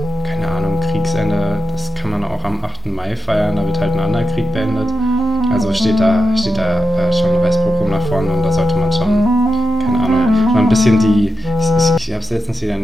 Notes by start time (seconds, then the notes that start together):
0.03 E3
3.28 E3
4.55 C4
4.98 B3
5.19 C4
5.40 B3
5.61 G3
5.80 A3
6.43 G3
6.64 F3
7.87 E3
8.05 D3
8.25 E3
9.05 G#3
9.26 B3
9.46 C4
9.86 B3
10.07 C4
10.26 A3
10.47 B3
10.68 A3
11.42 E3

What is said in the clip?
keine Ahnung, Kriegsende, das kann man auch am 8. Mai feiern, da wird halt ein anderer Krieg beendet. Also steht da, steht da äh, schon Reichspogrom nach vorne und da sollte man schon, keine Ahnung, ja, mal ein bisschen die, ich, ich, ich habe es letztens wieder in